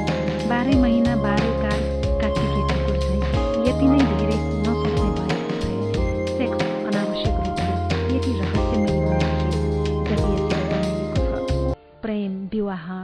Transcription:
Already playing: upright bass D#2, tine electric piano G3 G#3 D#4 F4 G4, soft synth lead G#5, synth texture C6
0.07 soft synth lead C5, snare, closed hi-hat, tambourine, triangle
0.26 snare, tambourine
0.39 closed hi-hat, tambourine
0.59 tambourine
0.68 tine electric piano G#3, soft synth lead D#5, tambourine
0.72 tine electric piano C#4 F4 G#4, soft synth lead C#5, kick, closed hi-hat
0.91 tambourine
1.05 upright bass C#2, closed hi-hat, tambourine
1.21 tine electric piano G#3 C#4, tambourine
1.26 tine electric piano F4 G#4
1.37 soft synth lead C5, snare, closed hi-hat, tambourine
1.57 tambourine
1.70 snare, closed hi-hat, tambourine
1.91 tambourine
2.03 soft synth lead C#5, kick, closed hi-hat, tambourine
2.22 closed hi-hat, tambourine
2.35 upright bass C#2, snare, closed hi-hat, tambourine
2.55 tambourine
2.68 soft synth lead C5, snare, closed hi-hat, tambourine
2.87 closed hi-hat, tambourine
3.01 closed hi-hat, tambourine
3.20 snare, tambourine
3.33 tine electric piano A#3 C#4 D#4, soft synth lead C#5, kick, open hi-hat, tambourine
3.37 tine electric piano G#4
3.52 closed hi-hat, tambourine
3.65 upright bass D#2, soft synth lead D#5, closed hi-hat, tambourine
3.82 tine electric piano A#3 C#4
3.87 tine electric piano D#4 G#4, tambourine
3.98 soft synth lead C#5, snare, closed hi-hat, tambourine
4.18 closed hi-hat, tambourine
4.31 soft synth lead G#4, closed hi-hat, tambourine, triangle
4.51 tambourine
4.63 closed hi-hat, tambourine
4.83 snare, tambourine
4.93 tine electric piano A#3 C#4, kick, tambourine
4.97 tine electric piano D#4, closed hi-hat, triangle
5.02 tine electric piano G#4
5.16 closed hi-hat, tambourine
5.29 soft synth lead A#4, snare, closed hi-hat, tambourine, triangle
5.49 snare, tambourine
5.61 upright bass G#2, closed hi-hat, tambourine
5.81 tambourine
5.93 upright bass F2, tine electric piano G#3 D#4 F4, kick, closed hi-hat, tambourine
5.97 tine electric piano G4, soft synth lead C5
6.14 tambourine
6.26 closed hi-hat, tambourine
6.42 tine electric piano G#3 D#4, tambourine
6.48 tine electric piano F4 G4
6.59 snare, closed hi-hat, tambourine
6.80 tambourine
6.92 soft synth lead D#5, snare, closed hi-hat, tambourine
7.11 tambourine
7.24 upright bass D#2, soft synth lead F5, kick, closed hi-hat, tambourine
7.43 closed hi-hat, tambourine
7.56 upright bass F2, snare, closed hi-hat, tambourine
7.76 tambourine
7.89 soft synth lead A#4, snare, closed hi-hat, tambourine
8.09 closed hi-hat, tambourine
8.22 closed hi-hat, tambourine
8.41 snare, tambourine
8.54 tine electric piano G#3 D#4 F4, soft synth lead C5, kick, open hi-hat, tambourine
8.58 tine electric piano G4
8.74 closed hi-hat, tambourine
8.87 upright bass D#2, closed hi-hat, tambourine
9.03 tine electric piano G#3 D#4, tambourine
9.09 tine electric piano F4 G5
9.20 snare, closed hi-hat, tambourine
9.38 closed hi-hat, tambourine
9.51 soft synth lead G#4, closed hi-hat, tambourine, triangle
9.72 tambourine
9.84 closed hi-hat, tambourine
10.04 snare, tambourine
10.15 tine electric piano G#3 D#4, soft synth lead A#4, kick, closed hi-hat, tambourine, triangle
10.20 tine electric piano F4 G4
10.26 soft synth lead G#4
10.36 soft synth lead G4, closed hi-hat, tambourine
10.45 soft synth lead G#4
10.49 soft synth lead D#5, snare, closed hi-hat, tambourine, triangle
10.58 soft synth lead C#5
10.68 soft synth lead D#5, snare, tambourine
10.83 closed hi-hat, tambourine
11.03 tambourine
11.15 tine electric piano C4 C#4 F4 G#4, soft synth lead C5, kick, closed hi-hat, tambourine
11.36 tambourine
11.48 upright bass C#2, closed hi-hat, tambourine
11.66 tine electric piano C4 C#4, tambourine
11.71 tine electric piano F4

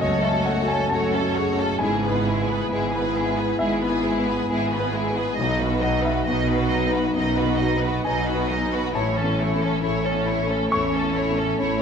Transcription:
Already playing: grand piano F#2 C#4 F#4 A4 E5 F#5, harp F#2 C#3 C#4 F#4 A4 C#5 A5, french horn section A3 C#4
0.00 double bass section F#1, grand piano C#2 D#5, cello section F#2, viola section A3, violin section F#4 C#5, harp F#5
0.22 violin section A4, grand piano E5, harp A5
0.26 viola section C#4
0.32 grand piano C#4 F#4 A4
0.44 viola section A3, violin section C#5, grand piano F#5, harp F#5
0.48 violin section F#4
0.62 grand piano C#4 F#4 A4
0.67 viola section C#4, violin section A4, harp C#5, grand piano G#5
0.89 double bass section F#1, cello section F#2, viola section A3, grand piano C#4 F#4 A4 A5, harp F#4, violin section F#4 C#5
1.13 harp C#4, viola section C#4, violin section A4
1.21 grand piano C#4 F#4 A4
1.35 harp C#3, viola section A3, violin section F#4 C#5
1.52 grand piano C#4 F#4 A4
1.57 harp C#4, viola section C#4, violin section A4
1.79 double bass section G#1, harp G#2, grand piano G#2 G#5, cello section G#2, viola section G#3, french horn section B3 E4, violin section E4 G#4
2.02 harp G#3, viola section B3, violin section G#4 B4
2.11 grand piano B3 E4 B4
2.25 viola section G#3, harp B3, violin section E4 G#4
2.42 grand piano B3 E4 B4
2.47 viola section B3, harp E4, violin section G#4 B4
2.70 double bass section G#1, cello section G#2, viola section G#3, grand piano B3 E4 B4, violin section E4 G#4, harp B4
2.92 viola section B3, harp E4, violin section G#4 B4
3.00 grand piano B3 E4 B4
3.15 viola section G#3, violin section E4 G#4, harp E5
3.30 grand piano B3 E4 B4
3.37 viola section B3, violin section G#4 B4, harp B5
3.59 double bass section G#1, grand piano G#2 E5, cello section G#2, viola section G#3, violin section E4 G#4, harp E5
3.81 viola section B3, violin section G#4 B4, harp B5
3.90 grand piano B3 E4 B4
4.03 viola section G#3, violin section G#4, harp E5
4.07 violin section E4
4.19 grand piano B3 E4 B4
4.26 viola section B3, violin section B4, harp B4
4.30 violin section G#4
4.48 double bass section G#1, cello section G#2, viola section G#3, grand piano B3 E4 B4, harp E4, violin section G#4
4.52 violin section E4
4.70 harp B3, viola section B3, violin section B4
4.75 violin section G#4
4.79 grand piano B3 E4 B4
4.92 harp G#3, viola section G#3, violin section G#4
4.96 violin section E4
5.09 grand piano B3 E4 B4
5.14 harp B3, viola section B3, violin section B4
5.19 violin section G#4
5.35 double bass section B1, harp B2, cello section B2, viola section F#3, french horn section B3 D#4, violin section D#5, grand piano D#5
5.40 grand piano B1, violin section D#4
5.59 harp F#3, viola section B3, violin section F#4 B4
5.69 grand piano B3 D#4 B4
5.81 viola section F#3, harp B3, violin section D#5, grand piano F#5
5.86 violin section D#4
5.99 grand piano B3 D#4 B4
6.03 viola section B3, harp D#4, violin section B4, grand piano E5
6.08 violin section F#4
6.26 double bass section B1, cello section B2, viola section F#3, grand piano B3 D#4 B4 F#5, harp B4, violin section D#5
6.30 violin section D#4
6.48 viola section B3, harp D#4, violin section F#4 B4
6.57 grand piano B3 D#4 B4
6.70 viola section F#3, violin section D#4 D#5, harp D#5
6.87 grand piano B3 D#4 B4
6.91 viola section B3, violin section F#4 B4, harp B5
7.14 double bass section B1, grand piano F#2, cello section B2, viola section F#3, violin section D#4 D#5, harp D#5
7.36 viola section B3, violin section F#4 B4, harp B5
7.46 grand piano B3 D#4 B4
7.57 viola section F#3, violin section D#5, harp D#5
7.62 violin section D#4
7.76 grand piano B3 D#4 B4, violin section B4
7.81 viola section B3, violin section F#4, harp B4
8.04 double bass section B1, cello section B2, viola section F#3, grand piano B3 D#4 B4 G#5, harp D#4, violin section D#4 D#5
8.26 harp B3, viola section B3, violin section F#4 B4
8.35 grand piano B3 D#4 B4
8.49 harp F#3, viola section F#3, violin section D#4 D#5
8.65 grand piano B3 D#4 B4
8.71 viola section B3, harp B3, violin section F#4 B4
8.93 double bass section A1, grand piano A1 A5, harp A2, cello section A2, viola section A3, french horn section A3 C#4, violin section E4 C#5
9.16 harp E3, viola section C#4, violin section C#4 A4
9.23 grand piano C#4 E4 A4
9.38 viola section A3, harp C#4, violin section E4 C#5
9.54 grand piano C#4 E4 A4
9.60 viola section C#4, violin section C#4 A4, harp E4
9.82 double bass section A1, cello section A2, viola section A3, grand piano C#4 E4 A4, violin section E4 C#5, harp A4
10.03 violin section C#4 A4, viola section C#4, harp C#5
10.12 grand piano C#4 E4 A4
10.25 viola section A3, violin section E4 C#5, harp E5
10.41 grand piano C#4 E4 A4
10.47 violin section C#4 A4, viola section C#4, harp A5
10.69 double bass section A1, grand piano E2 C#6, cello section A2, viola section A3, violin section E4 C#5, harp E5
10.90 violin section C#4, harp A5
10.94 viola section C#4, violin section A4
11.02 grand piano C#4 E4 A4
11.13 violin section E4 C#5, harp E5
11.17 viola section A3
11.30 grand piano C#4 E4 A4
11.35 violin section C#4 A4, viola section C#4, harp C#5
11.59 double bass section A1, cello section A2, viola section A3, grand piano C#4 E4 A4, harp E4, violin section E4 C#5

